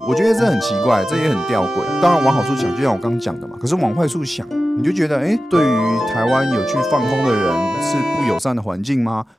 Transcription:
Already playing: C3 E4 C6
0.10 A#4 A5
0.38 C3 G5
0.62 D5
0.83 E4
0.88 C5
1.11 C3 A4
1.36 G4
1.57 C4 G4
1.86 D3
2.29 C3
2.59 A#2 F4
3.05 F4
3.31 A#2
3.78 F4
4.06 A#2
4.51 D4
4.79 A#2
5.26 F4
5.54 F2 F3 A3 D#4 A4 D6
5.80 C6
6.02 A4 A5
6.28 F2 G5
6.53 D5
6.73 D#4 C5
7.00 C3 G3 C4 E4 A4
7.25 G4
7.46 E4
7.50 E4
7.74 D3
8.18 E3

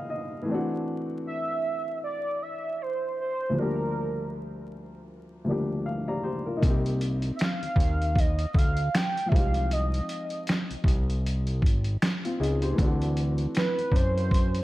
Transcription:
Already playing: D#5 F5 G5 G#5
0.10 D#5
0.42 E3 A3
0.48 C4 D4
0.54 F#4
1.27 E5
2.04 D5
2.42 E5
2.82 C5
3.20 C5
3.49 D2 F3
3.54 G3 A#3 A#4
3.59 D4 G4
5.44 D2 F3 G3 A#3
5.49 D4 G4
5.86 F5
6.08 G4 D5 A#5
6.23 G4 C5
6.46 F4 A#4
6.57 A#3 D#4
6.63 C2 C4, kick, closed hi-hat
6.69 G4
6.86 closed hi-hat
7.01 closed hi-hat
7.22 closed hi-hat
7.36 E5, closed hi-hat
7.41 F5, finger snap, snare
7.62 D#2, closed hi-hat
7.76 D#2, kick
7.80 closed hi-hat
8.02 closed hi-hat
8.16 D#5, kick, closed hi-hat
8.39 closed hi-hat
8.54 D2 F5, kick
8.59 closed hi-hat
8.77 closed hi-hat
8.95 G5, finger snap, snare, closed hi-hat
9.17 closed hi-hat
9.26 F3 G#3 E5
9.32 C2 C4 D#4 F5, kick
9.36 G4, closed hi-hat
9.54 closed hi-hat
9.71 D#5, closed hi-hat
9.94 closed hi-hat
10.09 closed hi-hat
10.30 closed hi-hat
10.47 finger snap, snare, closed hi-hat
10.70 C2, closed hi-hat
10.84 C2, kick
10.88 closed hi-hat
11.10 closed hi-hat
11.26 closed hi-hat
11.47 closed hi-hat
11.62 G#1, kick
11.66 closed hi-hat
11.84 closed hi-hat
12.02 finger snap, snare, closed hi-hat
12.25 C4 F4, closed hi-hat
12.40 C#2 D#4 G#4, closed hi-hat
12.62 G4 C5, closed hi-hat
12.72 E3 A3
12.78 D2 C4 D4, kick, closed hi-hat
12.84 F#4
13.02 closed hi-hat
13.17 closed hi-hat
13.38 closed hi-hat
13.55 B4, finger snap, snare, closed hi-hat
13.78 F#2, closed hi-hat
13.92 F#2 C5, kick
13.96 closed hi-hat
14.18 closed hi-hat
14.31 kick, closed hi-hat
14.55 closed hi-hat

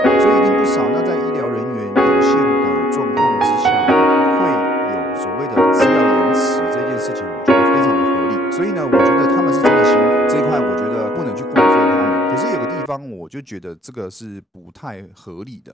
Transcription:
Already playing: D#5
0.04 B3 C#4 F#4 G#4
1.96 B3 C#4 F#4 G#4
3.17 A#5
3.41 G#5
3.65 F#5
3.88 C#4 D#4 F#4 A#4
5.56 C#4 D#4 F#4 A#4
5.80 C4 D#4 G#4 C5
7.48 C#4 F4 A#4 C#5
8.92 C#4 F4 A#4 C5
8.99 C#5
9.64 B3 D#4 G#4 B4
11.56 C#4 D#4 F#4 A#4

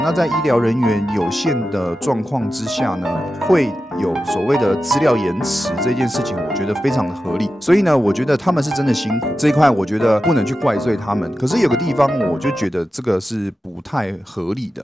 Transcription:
Already playing: D5 F5 A#5
0.10 D2
0.31 F5 A5 C6
0.48 G3 A3 A#3 F4
0.83 D2 F5 A#5
1.08 A5
1.21 C4 D4 G#5
1.25 F4
1.46 G#4 B4 F5
1.62 G2
2.01 G#3 B3 F4 G4
2.41 C2
2.66 D#5
2.77 A#3 C4 D4 D#4 G5
3.05 D5 D#5 A5
3.15 G1 G2
3.41 D5 D#5 A#5
3.51 A#3 C4 D4 D#4
3.91 F2 F3
4.15 G5
4.27 G#3 D#4 F4 G4 G#5
4.54 D5 F#5 A#5
4.66 E2 G#3
4.91 D5 G#5 B5
5.04 G#3 D4 E4 F#4
5.40 D#2 G3
5.65 D5
5.77 G3 D4 D#4 F4 F5
6.01 G5
6.14 A#1 D3 F4 G4 D5
6.37 D#5
6.50 G3 D4 D#4 F4 F5
6.75 G5
6.88 F2 C5 D#5 A5
7.27 G3 A3 D4 D#4 F4
7.67 C2
8.05 G3 A3 D4 D#4 F4
8.47 A#1
8.71 G5
8.84 A3 A#3 C4 D4
9.10 F5
9.23 F1 A2 D5 F5
9.48 D5
9.61 A3 A#3 C4 D4
10.00 G#2 C5 D#5
10.24 F5
10.38 G#3 C4 F#4
10.62 D5
10.73 D#2 C5 D#5
11.12 G#3 C4 F#4
11.50 C#2 F3
11.71 F5
11.87 A#3 C#4 D#4 F4
12.08 D#5
12.20 G#1 A#4 D#5
12.44 C5
12.61 A#3

